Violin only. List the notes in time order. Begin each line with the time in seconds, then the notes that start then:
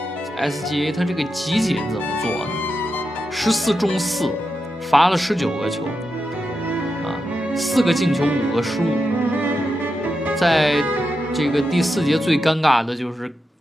Already playing: F#5
0.16 E5
0.39 D5
0.63 F#5
1.52 A5
1.77 B5
2.00 A5
2.23 D6
2.47 C6
2.69 B5
2.92 C6
3.15 A5
3.39 G#5
3.64 E5
3.89 D5
4.13 C#5
4.39 B4
4.47 C#5
4.54 B4
5.41 C#5
5.88 B4
6.34 A4
6.82 A4
7.04 B4
7.28 C#5
7.72 C#5
8.19 B4
8.65 A4
8.88 C#5
9.11 B4
9.59 A4
10.04 C#5
10.50 B4
10.98 B4
11.46 E5
11.93 C#5